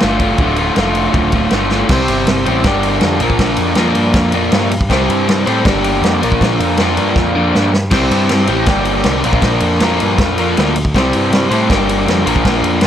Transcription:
0.00 G1 A2 D3 A3 F4, snare, ride
0.19 D3 A3 F4, kick, ride
0.38 D1 D2 A2 D3 A3, kick, ride
0.43 F4
0.56 A3 F4, ride
0.62 D3
0.76 F1 D2 A2 D3 A3 F4, snare, ride
0.95 ride
1.14 D1, kick, ride
1.32 A3 F4, kick, ride
1.37 D3
1.50 G1 A2 D3 A3, snare, ride
1.55 F4
1.71 D3 A3 F4, snare
1.89 C2 C3 G3 C4 E4 G4 C5, kick, snare, crash
2.08 G1, ride
2.27 G1, snare, ride
2.46 A1 C3 G3 C4 E4 G4 C5, ride
2.63 G1 G2 D3 G3 A#3 D4 G4, kick, snare, ride
2.83 ride
3.01 F2, snare, ride
3.20 A#1 A#2 F3 A#3 D4 F4 A#4, ride
3.30 kick
3.39 A#1, kick, snare, ride
3.56 F2, ride
3.75 F2 A#2 F3 A#3 D4 F4 A#4, snare, ride
3.94 G2, ride
4.14 F2, kick, snare, ride
4.32 A#3 D4 F4 A#4, ride
4.36 A#2 F3
4.52 G2, snare, ride
4.71 ride
4.81 kick
4.89 C2 C3 G3 C4 E4 G4 C5, kick, snare, ride
5.09 G2, ride
5.28 G2, snare, ride
5.46 A2 C3 G3 C4 E4 G4 C5, ride
5.64 G1 G2 D3 G3 A#3 D4 G4, kick, snare, ride
5.84 ride
6.01 F2, snare, ride
6.21 A#1 A#2 F3 A#3 D4 F4 A#4, ride
6.32 kick
6.41 A#1, kick, snare, ride
6.60 F2, ride
6.77 F2 A#2 F3 A#3 D4, snare, ride
6.82 F4 A#4
6.97 G2, ride
7.16 F2, kick, snare
7.35 A#2 F3 A#3 D4 F4 A#4
7.55 G2, snare
7.74 snare
7.91 C2 C3 G3 C4 E4 G4 C5, kick, snare, crash, ride
8.11 G2, ride
8.29 G2, snare, ride
8.47 A1 C3 G3 C4 E4 G4 C5, ride
8.66 G1 G2 D3 G3 A#3 D4 G4, kick, snare, ride
8.85 ride
9.04 C2, snare, ride
9.23 A#1 A#2 F3 A#3 D4 F4 A#4, ride
9.33 kick
9.42 A#1, kick, snare, ride
9.60 F2, ride
9.80 F2 A#2 F3 A#3 D4 F4 A#4, snare, ride
10.00 G2, ride
10.18 F2, kick, snare, ride
10.38 F3 A#3 D4 F4 A#4, ride
10.42 A#2
10.57 D2, snare, ride
10.76 ride
10.85 kick
10.94 C2 C3 G3 C4 E4 G4 C5, kick, snare, ride
11.13 G2, ride
11.31 G2, snare, ride
11.51 A2 C3 G3 C4 E4 G4 C5, ride
11.69 G1 G2 D3 G3 A#3 D4 G4, kick, snare, ride
11.89 ride
12.07 F2, snare, ride
12.26 A#1 A#2 F3 A#3 D4 F4 A#4, ride
12.36 kick
12.45 A#1, kick, snare, ride
12.62 F2, ride
12.81 F2 A#2, snare, ride

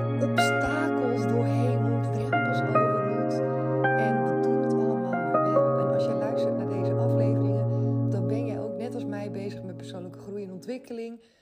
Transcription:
Already playing: A#2 A#3 C#4 G#4 C#5 D#5
0.38 F5
2.11 C3 A#3 D#4 G4 C5
2.32 F5
2.75 D#5
3.84 G5
5.13 F5
5.34 D#5
5.56 A#2 A#3 C#4 G#4 C#5

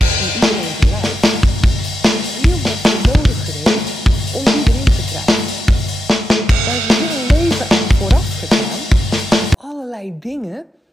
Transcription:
0.01 kick, crash
0.22 open hi-hat
0.42 snare, open hi-hat
0.63 open hi-hat
0.82 kick, open hi-hat
1.03 snare, open hi-hat
1.23 snare, open hi-hat
1.43 kick, open hi-hat
1.64 kick, open hi-hat
1.84 open hi-hat
2.04 snare, open hi-hat
2.24 open hi-hat
2.44 kick, open hi-hat
2.65 snare, open hi-hat
2.85 snare, open hi-hat
3.05 kick, open hi-hat
3.15 kick
3.25 kick, open hi-hat
3.46 open hi-hat
3.66 snare, open hi-hat
3.87 open hi-hat
4.06 kick, open hi-hat
4.27 open hi-hat
4.46 snare, open hi-hat
4.67 kick, open hi-hat
4.87 kick, open hi-hat
5.08 open hi-hat
5.28 snare, open hi-hat
5.48 open hi-hat
5.68 kick, open hi-hat
5.89 open hi-hat
6.10 snare
6.30 snare
6.49 kick, crash
6.70 open hi-hat
6.90 snare, open hi-hat
7.10 open hi-hat
7.30 kick, open hi-hat
7.50 snare, open hi-hat
7.71 snare, open hi-hat
7.91 kick, open hi-hat
8.11 kick, open hi-hat
8.31 open hi-hat
8.51 snare, open hi-hat
8.71 open hi-hat
8.91 kick, open hi-hat
9.12 snare, open hi-hat
9.32 snare, open hi-hat

